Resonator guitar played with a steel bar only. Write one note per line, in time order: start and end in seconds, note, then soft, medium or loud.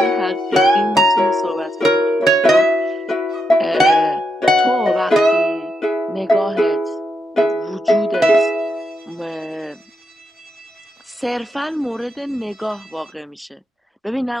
0.00 0.56 F#5 loud
0.56 0.96 G#5 loud
0.97 1.86 A#5 loud
1.85 2.25 A#4 loud
2.27 2.49 C#5 medium
2.49 3.36 E5 loud
3.36 3.81 D#5 loud
3.80 4.47 G#5 loud
4.48 5.16 F#5 loud
5.16 7.87 E5 medium
8.22 13.10 E5 medium